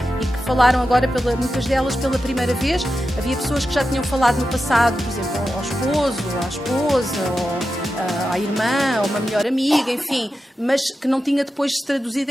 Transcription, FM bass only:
0.00 F1
0.47 A1
0.70 F1
0.94 A#1
1.18 C2
1.54 A#1
1.66 D2
1.90 C2
2.37 F2
2.61 C2
2.85 C2
3.08 D2
3.44 C2
3.56 D2
3.80 C2
4.28 D2
4.51 A1
4.75 F1
4.99 G1
5.35 F1
5.47 A1
5.70 G1
6.18 A#1
6.42 G1
6.66 G1
6.89 F1
7.25 E1
7.37 G1
7.61 F1
8.09 A1
8.32 F1
8.56 A#1
8.80 C2
9.16 A#1
9.28 D2

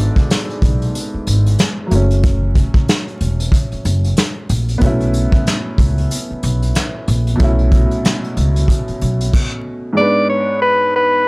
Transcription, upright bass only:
0.62 B1
1.14 muted upright bass stroke
1.27 G#1
1.91 F#1
3.21 E1
3.72 muted upright bass stroke
3.85 F#1
4.50 A#1
4.82 B1
5.78 C#2
6.31 muted upright bass stroke
6.43 B1
7.08 A#1
7.40 B1
8.37 C#2
8.89 muted upright bass stroke
9.02 B1

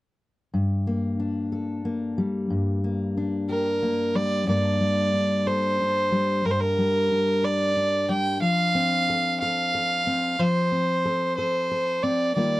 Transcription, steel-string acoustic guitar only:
0.54 G2
0.87 A#3
1.20 D4
1.52 A4
1.85 A#3
2.18 G3
2.50 G2
2.84 A#3
3.17 D4
3.49 G4
3.82 A#3
4.15 G3
4.47 G2 G3 A#3 D4 A4
4.80 G3
5.14 D4
5.47 A4
5.80 D4
6.12 G3
6.45 G2
6.78 G3
7.11 D4
7.43 A#4
7.76 D4
8.09 G3
8.41 F3
8.75 C4
9.10 A4
9.42 A4
9.75 A4
10.07 C4
10.39 F3
10.72 C4
11.05 A4
11.38 A4
11.71 A4
12.03 C4
12.36 D#3 G3 A#3 F4 G4

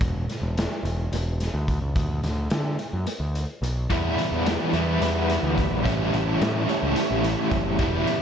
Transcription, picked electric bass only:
0.01 E1
0.41 E1
0.83 E1
1.12 E1
1.54 D2
1.81 C#2
1.95 D2
2.24 D2
2.51 D3
2.93 F#2
3.20 D2
3.62 B1
3.91 E2
4.32 E2
4.73 E2
5.01 E2
5.43 D2
5.71 A#1
5.85 A1
6.13 A1
6.41 A2
6.82 C#2
7.11 A1
7.51 F#1
7.79 E1

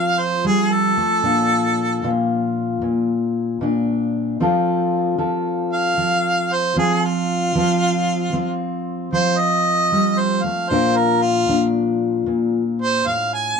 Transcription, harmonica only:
Already playing: F5
0.20 C5
0.46 G#4
0.72 A4
5.73 F5
6.53 C5
6.79 G#4
7.05 F4
9.13 C5
9.38 D#5
10.18 C5
10.43 F5
10.69 C5
10.96 A#4
11.22 F4
12.82 C5
13.06 F5
13.33 G#5

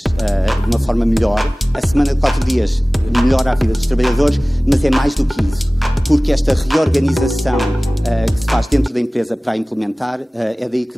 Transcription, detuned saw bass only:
0.06 E1
0.72 C#2
0.86 E1
1.61 E1
1.83 E1
2.50 C#2
2.64 E1
3.17 E1
3.61 E1
4.28 C#2
4.42 E1
5.17 E1
5.39 E1
6.06 C#2
6.19 E1
6.86 E2
7.17 A1
7.83 G1
7.97 A1
8.72 A1

